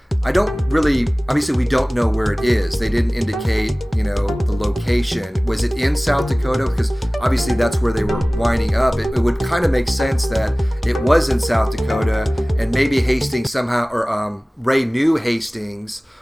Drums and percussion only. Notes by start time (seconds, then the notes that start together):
0.11 kick, closed hi-hat
0.23 closed hi-hat
0.35 closed hi-hat
0.47 closed hi-hat
0.59 kick, closed hi-hat
0.71 closed hi-hat
0.83 closed hi-hat
0.95 closed hi-hat
1.07 kick, closed hi-hat
1.19 closed hi-hat
1.30 closed hi-hat
1.42 closed hi-hat
1.54 kick, closed hi-hat
1.66 closed hi-hat
1.78 closed hi-hat
1.90 closed hi-hat
2.02 kick, closed hi-hat
2.14 closed hi-hat
2.26 closed hi-hat
2.38 closed hi-hat
2.50 kick, closed hi-hat
2.62 closed hi-hat
2.74 closed hi-hat
2.86 closed hi-hat
2.97 kick, closed hi-hat
3.10 closed hi-hat
3.21 closed hi-hat
3.33 closed hi-hat
3.45 kick, closed hi-hat
3.57 closed hi-hat
3.69 closed hi-hat
3.81 closed hi-hat
3.92 kick, closed hi-hat
4.05 closed hi-hat
4.17 closed hi-hat
4.28 closed hi-hat
4.40 kick, closed hi-hat
4.52 closed hi-hat
4.64 closed hi-hat
4.76 closed hi-hat
4.88 kick, closed hi-hat
5.00 closed hi-hat
5.12 closed hi-hat
5.24 closed hi-hat
5.35 kick, closed hi-hat
5.47 closed hi-hat
5.59 closed hi-hat
5.71 closed hi-hat
5.83 kick, closed hi-hat
5.95 closed hi-hat
6.07 closed hi-hat
6.19 closed hi-hat
6.30 kick, closed hi-hat
6.42 closed hi-hat
6.54 closed hi-hat
6.66 closed hi-hat
6.78 kick, closed hi-hat
6.90 closed hi-hat
7.02 closed hi-hat
7.14 closed hi-hat
7.26 kick, closed hi-hat
7.38 closed hi-hat
7.50 closed hi-hat
7.61 closed hi-hat
7.73 kick, closed hi-hat
7.85 closed hi-hat
7.97 closed hi-hat
8.09 closed hi-hat
8.21 kick, closed hi-hat
8.33 closed hi-hat
8.45 closed hi-hat
8.57 closed hi-hat
8.69 kick, closed hi-hat
8.81 closed hi-hat
8.92 closed hi-hat
9.04 closed hi-hat
9.16 kick, closed hi-hat
9.28 closed hi-hat
9.40 closed hi-hat
9.52 closed hi-hat
9.64 kick, closed hi-hat
9.76 closed hi-hat
9.88 closed hi-hat
10.00 closed hi-hat
10.12 kick, closed hi-hat
10.24 closed hi-hat
10.35 closed hi-hat
10.47 closed hi-hat
10.59 kick, closed hi-hat
10.71 closed hi-hat
10.83 closed hi-hat
10.95 closed hi-hat
11.07 kick, closed hi-hat
11.19 closed hi-hat
11.31 closed hi-hat
11.43 closed hi-hat
11.54 kick, closed hi-hat
11.66 closed hi-hat
11.78 closed hi-hat
11.90 closed hi-hat
12.02 kick, closed hi-hat
12.14 closed hi-hat
12.26 closed hi-hat
12.38 closed hi-hat
12.50 kick, closed hi-hat
12.62 closed hi-hat
12.73 closed hi-hat
12.85 closed hi-hat
12.97 kick, closed hi-hat
13.09 closed hi-hat
13.21 closed hi-hat
13.33 closed hi-hat